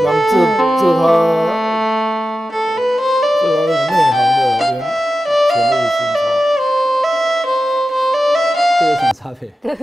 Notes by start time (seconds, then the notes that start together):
0.08 A4
0.59 C4
1.08 A3
2.52 A4
2.77 B4
3.00 C5
3.23 D5
3.70 E5
3.91 A5
4.14 G5
4.60 F5
4.82 E5
5.28 D5
5.50 F5
5.72 E5
6.15 D5
6.59 C5
7.04 E5
7.47 C5
7.91 C5
8.14 D5
8.35 E5
8.56 F5
9.01 G5